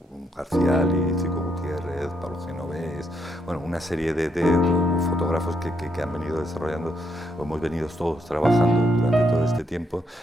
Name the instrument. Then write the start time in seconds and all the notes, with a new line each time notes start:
grand piano
0.52 F2 F3 D4 A#4
4.41 F2 F3 D#4 A4
8.43 A#2 F3 D4 F4 F5
9.13 D#5